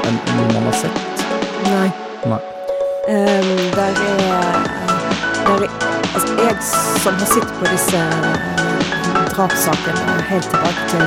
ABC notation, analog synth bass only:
X:1
M:4/4
L:1/16
Q:1/4=130
K:A
V:1 name="Analog synth bass" clef=bass
z16 | z16 | A,,,2 A,,,3 A,,,2 A,,, A,,,2 A,,,3 A,,,2 A,,, | A,,,2 A,,,3 A,,,2 A,,, A,,,2 A,,,3 A,,,2 A,, |
A,,,2 A,,,3 A,,,2 A,,, A,,,2 A,,,3 A,,,2 A,,, | A,,,2 A,,,3 A,,,2 A,,, A,,,3 A,,,2 A,,2 A,,, |]